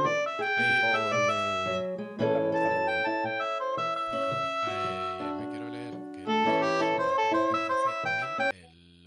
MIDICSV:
0, 0, Header, 1, 3, 480
1, 0, Start_track
1, 0, Key_signature, 3, "major"
1, 0, Tempo, 533333
1, 36, Time_signature, 4, 2, 24, 8
1, 7657, End_track
2, 0, Start_track
2, 0, Title_t, "Harmonica"
2, 0, Program_c, 0, 22
2, 59, Note_on_c, 0, 74, 105
2, 203, Note_off_c, 0, 74, 0
2, 235, Note_on_c, 0, 76, 92
2, 383, Note_on_c, 0, 79, 120
2, 396, Note_off_c, 0, 76, 0
2, 863, Note_on_c, 0, 76, 106
2, 876, Note_off_c, 0, 79, 0
2, 1015, Note_on_c, 0, 74, 115
2, 1029, Note_off_c, 0, 76, 0
2, 1164, Note_on_c, 0, 76, 108
2, 1177, Note_off_c, 0, 74, 0
2, 1625, Note_off_c, 0, 76, 0
2, 2290, Note_on_c, 0, 81, 91
2, 2598, Note_on_c, 0, 79, 97
2, 2612, Note_off_c, 0, 81, 0
2, 2763, Note_on_c, 0, 81, 80
2, 2777, Note_off_c, 0, 79, 0
2, 2927, Note_on_c, 0, 79, 89
2, 2941, Note_off_c, 0, 81, 0
2, 3075, Note_on_c, 0, 76, 89
2, 3089, Note_off_c, 0, 79, 0
2, 3231, Note_off_c, 0, 76, 0
2, 3243, Note_on_c, 0, 72, 86
2, 3395, Note_off_c, 0, 72, 0
2, 3402, Note_on_c, 0, 76, 90
2, 3554, Note_off_c, 0, 76, 0
2, 3569, Note_on_c, 0, 76, 89
2, 4967, Note_off_c, 0, 76, 0
2, 5648, Note_on_c, 0, 69, 103
2, 5964, Note_on_c, 0, 67, 94
2, 5978, Note_off_c, 0, 69, 0
2, 6134, Note_on_c, 0, 69, 92
2, 6148, Note_off_c, 0, 67, 0
2, 6281, Note_off_c, 0, 69, 0
2, 6288, Note_on_c, 0, 72, 83
2, 6438, Note_off_c, 0, 72, 0
2, 6462, Note_on_c, 0, 69, 101
2, 6599, Note_off_c, 0, 69, 0
2, 6604, Note_on_c, 0, 72, 80
2, 6756, Note_off_c, 0, 72, 0
2, 6784, Note_on_c, 0, 76, 91
2, 6920, Note_off_c, 0, 76, 0
2, 6925, Note_on_c, 0, 72, 89
2, 7096, Note_on_c, 0, 76, 88
2, 7110, Note_off_c, 0, 72, 0
2, 7242, Note_off_c, 0, 76, 0
2, 7247, Note_on_c, 0, 79, 77
2, 7415, Note_on_c, 0, 76, 77
2, 7428, Note_off_c, 0, 79, 0
2, 7551, Note_off_c, 0, 76, 0
2, 7556, Note_on_c, 0, 79, 87
2, 7657, Note_off_c, 0, 79, 0
2, 7657, End_track
3, 0, Start_track
3, 0, Title_t, "Steel-string acoustic guitar"
3, 0, Program_c, 1, 25
3, 41, Note_on_c, 1, 52, 83
3, 349, Note_on_c, 1, 68, 66
3, 484, Note_off_c, 1, 52, 0
3, 526, Note_on_c, 1, 59, 72
3, 826, Note_off_c, 1, 68, 0
3, 847, Note_on_c, 1, 68, 67
3, 967, Note_off_c, 1, 59, 0
3, 1003, Note_on_c, 1, 47, 66
3, 1445, Note_off_c, 1, 47, 0
3, 1490, Note_on_c, 1, 54, 70
3, 1782, Note_off_c, 1, 54, 0
3, 1785, Note_on_c, 1, 56, 67
3, 1947, Note_off_c, 1, 68, 0
3, 1956, Note_off_c, 1, 56, 0
3, 1968, Note_on_c, 1, 45, 79
3, 1973, Note_on_c, 1, 52, 68
3, 1980, Note_on_c, 1, 61, 66
3, 1984, Note_on_c, 1, 64, 66
3, 1995, Note_on_c, 1, 69, 73
3, 2267, Note_off_c, 1, 69, 0
3, 2270, Note_on_c, 1, 69, 62
3, 2407, Note_off_c, 1, 45, 0
3, 2427, Note_off_c, 1, 52, 0
3, 2438, Note_on_c, 1, 52, 66
3, 2746, Note_off_c, 1, 64, 0
3, 2757, Note_on_c, 1, 64, 60
3, 2883, Note_off_c, 1, 52, 0
3, 2911, Note_on_c, 1, 45, 51
3, 3359, Note_off_c, 1, 45, 0
3, 3394, Note_on_c, 1, 52, 60
3, 3704, Note_off_c, 1, 61, 0
3, 3715, Note_on_c, 1, 61, 60
3, 3841, Note_off_c, 1, 52, 0
3, 3861, Note_off_c, 1, 61, 0
3, 3862, Note_off_c, 1, 64, 0
3, 3881, Note_on_c, 1, 50, 77
3, 4199, Note_off_c, 1, 69, 0
3, 4203, Note_on_c, 1, 66, 56
3, 4325, Note_off_c, 1, 50, 0
3, 4359, Note_on_c, 1, 54, 64
3, 4678, Note_on_c, 1, 62, 58
3, 4803, Note_off_c, 1, 54, 0
3, 4847, Note_on_c, 1, 45, 61
3, 5287, Note_off_c, 1, 45, 0
3, 5332, Note_on_c, 1, 54, 70
3, 5638, Note_on_c, 1, 57, 58
3, 5770, Note_off_c, 1, 54, 0
3, 5783, Note_off_c, 1, 62, 0
3, 5797, Note_on_c, 1, 45, 73
3, 5806, Note_off_c, 1, 66, 0
3, 5810, Note_off_c, 1, 57, 0
3, 5811, Note_on_c, 1, 52, 65
3, 5814, Note_on_c, 1, 61, 69
3, 5819, Note_on_c, 1, 64, 67
3, 6112, Note_off_c, 1, 64, 0
3, 6116, Note_on_c, 1, 64, 58
3, 6243, Note_off_c, 1, 45, 0
3, 6273, Note_off_c, 1, 52, 0
3, 6277, Note_on_c, 1, 52, 62
3, 6578, Note_off_c, 1, 64, 0
3, 6582, Note_on_c, 1, 64, 63
3, 6722, Note_off_c, 1, 52, 0
3, 6747, Note_on_c, 1, 45, 56
3, 7198, Note_off_c, 1, 45, 0
3, 7230, Note_on_c, 1, 52, 68
3, 7532, Note_off_c, 1, 61, 0
3, 7543, Note_on_c, 1, 61, 60
3, 7657, Note_off_c, 1, 52, 0
3, 7657, Note_off_c, 1, 61, 0
3, 7657, Note_off_c, 1, 64, 0
3, 7657, End_track
0, 0, End_of_file